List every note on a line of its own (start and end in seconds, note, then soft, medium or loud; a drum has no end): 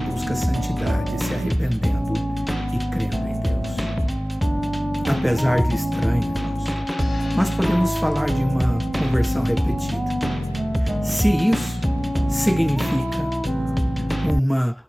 0.00 0.51 F1 medium
0.00 0.45 C3 medium
0.00 0.44 G3 medium
0.00 0.45 A3 medium
0.00 1.20 B3 medium
0.00 0.49 D#4 medium
0.11 shaker medium
0.22 closed hi-hat medium
0.22 low conga medium
0.22 shaker soft
0.42 kick medium
0.42 closed hi-hat soft
0.42 shaker soft
0.53 1.15 G#1 medium
0.53 0.81 F#3 medium
0.53 0.82 G#3 medium
0.53 0.82 B3 medium
0.53 0.83 D4 medium
0.53 closed hi-hat medium
0.53 high conga soft
0.53 shaker medium
0.76 snare soft
0.76 shaker soft
0.85 1.46 F#3 medium
0.85 1.47 G#3 medium
0.85 1.48 B3 medium
0.85 1.48 D4 loud
0.85 kick medium
0.85 closed hi-hat medium
0.85 shaker soft
1.06 closed hi-hat medium
1.06 high conga medium
1.06 shaker soft
1.19 1.80 A#1 medium
1.19 snare medium
1.19 closed hi-hat medium
1.19 shaker medium
1.41 shaker soft
1.50 kick medium
1.50 closed hi-hat medium
1.50 low conga medium
1.50 shaker soft
1.71 closed hi-hat soft
1.71 shaker soft
1.82 2.45 A1 loud
1.82 2.65 E3 medium
1.82 2.66 G#3 medium
1.82 2.66 B3 medium
1.82 2.50 C#4 medium
1.82 2.67 C#4 medium
1.82 kick loud
1.82 closed hi-hat medium
1.82 shaker medium
2.05 shaker soft
2.15 closed hi-hat medium
2.15 high conga soft
2.15 shaker soft
2.37 closed hi-hat soft
2.37 shaker soft
2.47 3.09 G#1 medium
2.47 3.12 B3 medium
2.47 snare loud
2.47 closed hi-hat medium
2.47 shaker medium
2.69 shaker medium
2.80 closed hi-hat medium
2.80 low conga medium
2.80 shaker soft
3.00 closed hi-hat soft
3.00 shaker soft
3.11 3.74 A1 loud
3.11 3.40 E3 medium
3.11 3.40 F#3 medium
3.11 3.73 A3 medium
3.11 3.40 B3 medium
3.11 3.41 C4 medium
3.11 closed hi-hat medium
3.11 high conga soft
3.11 shaker medium
3.34 shaker soft
3.44 4.05 E3 medium
3.44 4.05 F#3 medium
3.44 4.06 B3 medium
3.44 4.06 C4 medium
3.44 kick medium
3.44 closed hi-hat medium
3.44 shaker soft
3.64 closed hi-hat medium
3.64 high conga medium
3.64 shaker soft
3.76 4.38 G#1 loud
3.76 4.10 A3 medium
3.76 snare loud
3.76 closed hi-hat medium
3.76 shaker medium
3.98 kick medium
3.98 shaker soft
4.08 4.40 C4 medium
4.08 closed hi-hat medium
4.08 low conga medium
4.08 shaker soft
4.30 closed hi-hat soft
4.30 shaker soft
4.40 5.03 G1 loud
4.40 5.05 E3 medium
4.40 5.06 F#3 medium
4.40 5.06 A3 medium
4.40 5.06 B3 medium
4.40 5.07 D4 loud
4.40 kick loud
4.40 closed hi-hat medium
4.40 shaker medium
4.63 closed hi-hat soft
4.63 shaker medium
4.73 closed hi-hat medium
4.73 high conga soft
4.73 shaker soft
4.94 closed hi-hat soft
4.94 shaker soft
5.05 5.70 F1 medium
5.05 5.61 D#3 medium
5.05 5.61 G3 medium
5.05 5.62 A3 medium
5.05 5.15 B3 medium
5.05 5.39 C4 medium
5.05 snare loud
5.05 closed hi-hat medium
5.05 shaker medium
5.14 5.65 C4 medium
5.27 shaker medium
5.38 5.70 D#4 loud
5.38 closed hi-hat medium
5.38 low conga medium
5.38 shaker soft
5.58 kick medium
5.58 closed hi-hat soft
5.58 shaker soft
5.69 6.32 A1 loud
5.69 5.98 E3 medium
5.69 5.98 G#3 medium
5.69 5.99 B3 medium
5.69 6.63 C#4 loud
5.69 5.99 C#4 medium
5.69 closed hi-hat medium
5.69 shaker medium
5.92 snare soft
5.92 closed hi-hat soft
5.92 shaker soft
6.02 6.63 E3 medium
6.02 6.63 G#3 medium
6.02 6.64 B3 medium
6.02 6.64 E4 medium
6.02 kick medium
6.02 closed hi-hat medium
6.02 shaker soft
6.22 closed hi-hat medium
6.22 high conga medium
6.22 shaker soft
6.35 6.85 G#1 medium
6.35 snare medium
6.35 closed hi-hat medium
6.35 shaker medium
6.56 high conga medium
6.56 shaker soft
6.66 7.61 C#4 loud
6.66 snare medium
6.66 closed hi-hat medium
6.66 low conga medium
6.66 shaker soft
6.87 muted fretless electric bass stroke soft
6.87 snare medium
6.87 closed hi-hat soft
6.87 shaker soft
6.99 7.60 A1 medium
6.99 7.82 E3 medium
6.99 7.83 G#3 medium
6.99 7.83 B3 medium
6.99 7.09 C4 medium
6.99 kick loud
6.99 closed hi-hat medium
6.99 crash medium
6.99 shaker medium
7.08 7.87 C#4 medium
7.20 shaker soft
7.31 closed hi-hat medium
7.31 low conga medium
7.31 shaker soft
7.52 closed hi-hat soft
7.52 shaker soft
7.62 8.25 G#1 medium
7.62 8.31 E4 loud
7.62 snare loud
7.62 closed hi-hat medium
7.62 high conga medium
7.62 shaker medium
7.85 shaker medium
7.96 closed hi-hat medium
7.96 low conga medium
7.96 shaker soft
8.16 closed hi-hat soft
8.16 shaker soft
8.28 8.90 A1 loud
8.28 9.09 E3 medium
8.28 9.10 F#3 medium
8.28 8.94 C4 loud
8.28 9.11 C4 medium
8.28 9.10 B4 medium
8.28 closed hi-hat medium
8.28 shaker medium
8.50 shaker soft
8.60 kick medium
8.60 closed hi-hat medium
8.60 shaker soft
8.80 closed hi-hat medium
8.80 high conga medium
8.80 shaker soft
8.93 9.54 G#1 medium
8.93 9.60 C4 loud
8.93 snare loud
8.93 closed hi-hat medium
8.93 shaker medium
9.14 kick medium
9.14 shaker soft
9.24 9.48 E3 medium
9.24 9.49 F#3 medium
9.24 9.49 B3 medium
9.24 9.50 C4 medium
9.24 closed hi-hat medium
9.24 low conga medium
9.24 shaker soft
9.45 closed hi-hat soft
9.45 shaker medium
9.57 10.19 G1 loud
9.57 10.22 E3 medium
9.57 10.22 F#3 medium
9.57 10.22 A3 medium
9.57 10.23 B3 medium
9.57 9.90 C#4 loud
9.57 kick loud
9.57 closed hi-hat loud
9.57 shaker medium
9.79 shaker medium
9.89 10.39 B3 loud
9.89 closed hi-hat medium
9.89 low conga medium
9.89 shaker soft
10.10 closed hi-hat soft
10.10 shaker soft
10.21 10.83 F1 medium
10.21 10.78 C3 medium
10.21 10.77 D#3 medium
10.21 10.78 G3 medium
10.21 10.78 A3 medium
10.21 snare loud
10.21 closed hi-hat medium
10.21 high conga medium
10.21 shaker medium
10.43 shaker medium
10.55 10.86 A3 medium
10.55 closed hi-hat medium
10.55 low conga medium
10.55 shaker soft
10.75 kick medium
10.75 closed hi-hat soft
10.75 shaker soft
10.86 11.37 G#1 loud
10.86 11.68 D3 medium
10.86 11.68 F#3 medium
10.86 11.69 G#3 medium
10.86 11.22 G#3 loud
10.86 11.69 B3 medium
10.86 closed hi-hat medium
10.86 shaker medium
11.08 snare soft
11.08 shaker soft
11.19 11.59 B3 medium
11.19 kick loud
11.19 closed hi-hat medium
11.19 shaker soft
11.39 muted fretless electric bass stroke soft
11.39 closed hi-hat medium
11.39 high conga medium
11.39 shaker soft
11.51 12.13 A#1 medium
11.51 snare loud
11.51 closed hi-hat medium
11.51 shaker medium
11.72 shaker soft
11.82 12.06 D3 medium
11.82 12.07 F#3 medium
11.82 12.07 G#3 medium
11.82 12.08 B3 medium
11.82 12.78 C#4 loud
11.82 kick medium
11.82 closed hi-hat medium
11.82 low conga medium
11.82 shaker soft
12.04 closed hi-hat soft
12.04 shaker soft
12.14 12.80 A1 loud
12.14 12.98 C#3 medium
12.14 12.98 E3 medium
12.14 12.99 G#3 medium
12.14 12.99 B3 medium
12.14 kick loud
12.14 closed hi-hat medium
12.14 shaker medium
12.36 shaker medium
12.47 closed hi-hat medium
12.47 low conga soft
12.47 shaker soft
12.68 closed hi-hat soft
12.68 shaker soft
12.76 13.41 B1 loud
12.76 12.84 D#4 medium
12.76 closed hi-hat medium
12.76 high conga medium
12.76 shaker medium
12.81 13.46 E4 medium
12.81 snare loud
13.00 shaker medium
13.12 closed hi-hat medium
13.12 low conga medium
13.12 shaker soft
13.32 closed hi-hat soft
13.32 shaker soft
13.43 14.06 A1 loud
13.43 14.25 C3 medium
13.43 14.26 E3 medium
13.43 14.26 F#3 medium
13.43 14.06 C4 loud
13.43 14.27 B4 medium
13.43 closed hi-hat medium
13.43 shaker medium
13.67 shaker soft
13.77 kick medium
13.77 closed hi-hat medium
13.77 shaker soft
13.96 closed hi-hat medium
13.96 high conga medium
13.96 shaker soft
14.09 14.39 G#1 loud
14.09 14.39 C4 medium
14.09 snare medium
14.09 closed hi-hat medium
14.09 shaker medium
14.30 kick medium
14.30 shaker soft